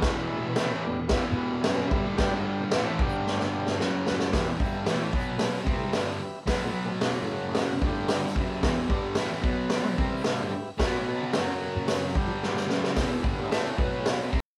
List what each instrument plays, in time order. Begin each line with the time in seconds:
Already playing: transistor combo organ G4 B4
0.02 distorted electric guitar E2 B2 E3, kick, snare, crash
0.28 transistor combo organ G4 B4 E5
0.55 distorted electric guitar A2 E3 A3, transistor combo organ G4 B4 E5, snare, crash
0.81 transistor combo organ G4 B4 D5
0.86 distorted electric guitar E2 B2
1.07 transistor combo organ G4 B4 E5, kick, snare, crash
1.11 distorted electric guitar E2 B2 E3
1.35 transistor combo organ G4 B4 F#5
1.61 transistor combo organ G4 B4 E5, snare, crash
1.66 distorted electric guitar F#2 C#3 F#3
1.86 transistor combo organ G4 B4 E5
1.91 distorted electric guitar G2 D3 G3, kick
2.16 distorted electric guitar G2 D3 G3, transistor combo organ G4 D5 G5, kick, snare, crash
2.47 transistor combo organ G4 D5 G5
2.71 distorted electric guitar A2 E3 A3, transistor combo organ B4, snare, crash
2.77 transistor combo organ E5 G5
2.99 distorted electric guitar G2 D3 G3, transistor combo organ G4 D5, kick
3.04 transistor combo organ G5
3.27 snare
3.40 snare
3.53 transistor combo organ G4 D5 G5
3.66 snare
3.79 distorted electric guitar F#2 C#3 F#3, transistor combo organ F#4 C#5 F#5, snare
4.06 transistor combo organ F#4 C#5 F#5, snare
4.20 snare
4.33 distorted electric guitar E2 B2 E3, transistor combo organ G4 B4 E5, kick, snare, open hi-hat
4.59 distorted electric guitar G2 D3 G3, transistor combo organ G4, kick
4.63 transistor combo organ B4 E5
4.85 distorted electric guitar A2 E3 A3, transistor combo organ G4 B4 E5, snare, open hi-hat
5.13 distorted electric guitar B2 F#3 B3, transistor combo organ F#4 B4 F#5, kick
5.39 snare, open hi-hat
5.65 distorted electric guitar C3 G3 C4, transistor combo organ G4, kick
5.69 transistor combo organ B4 E5
5.93 distorted electric guitar G2 D3 G3, snare, open hi-hat
6.20 transistor combo organ G4 B4, muted distorted electric guitar stroke
6.25 transistor combo organ E5
6.46 distorted electric guitar B2 F#3 B3, transistor combo organ F#4 B4, kick, snare, open hi-hat
6.52 transistor combo organ F#5
6.73 transistor combo organ F#4 B4 F#5
7.01 distorted electric guitar F#2 C#3 F#3, transistor combo organ F#4 C#5, snare, open hi-hat
7.05 transistor combo organ F#5
7.31 transistor combo organ F#4 C#5 F#5
7.55 transistor combo organ F#4, snare, open hi-hat
7.59 transistor combo organ C#5 F#5
7.82 distorted electric guitar G2 D3 G3, kick
7.86 transistor combo organ G4 D5 G5
8.08 snare, open hi-hat
8.36 distorted electric guitar F#2 C#3 F#3, transistor combo organ G4 B4, kick
8.40 transistor combo organ E5
8.63 distorted electric guitar E2 B2 E3, kick, snare, open hi-hat
8.89 distorted electric guitar G2 D3 G3, transistor combo organ G4 B4 D5, kick
9.15 distorted electric guitar A2 E3 A3, transistor combo organ G4 B4 E5, snare, open hi-hat
9.42 distorted electric guitar B2 F#3 B3, transistor combo organ F#4, kick
9.46 transistor combo organ B4 F#5
9.70 snare, open hi-hat
9.96 distorted electric guitar C3 G3 C4, transistor combo organ G4 B4 E5, kick
10.23 distorted electric guitar G2 D3 G3, snare, open hi-hat
10.51 transistor combo organ G4 B4 E5, muted distorted electric guitar stroke
10.78 distorted electric guitar B2 F#3 B3, transistor combo organ F#4 B4 F#5, kick, snare, open hi-hat
11.06 transistor combo organ F#4 B4 A5
11.32 distorted electric guitar F#2 C#3 F#3, transistor combo organ F#4 C#5 F#5, snare, open hi-hat
11.60 transistor combo organ F#4 C#5 F#5
11.86 transistor combo organ F#4 C#5 F#5, snare, open hi-hat
12.12 distorted electric guitar G2 D3, transistor combo organ G4 D5 G5, kick
12.17 distorted electric guitar G3
12.43 snare
12.56 snare
12.67 distorted electric guitar F#2 C#3 F#3, transistor combo organ G4 B4 E5, snare
12.84 snare
12.96 distorted electric guitar E2 B2 E3, kick, snare, open hi-hat
13.22 distorted electric guitar G2 D3 G3, transistor combo organ G4 B4 F#5, kick
13.48 distorted electric guitar A2 E3 A3, transistor combo organ G4 B4 E5
13.52 snare, open hi-hat
13.76 distorted electric guitar B2 F#3 B3, transistor combo organ F#4 B4 F#5, kick
14.06 snare, open hi-hat
14.31 distorted electric guitar C3 G3 C4, transistor combo organ G4 B4 E5, kick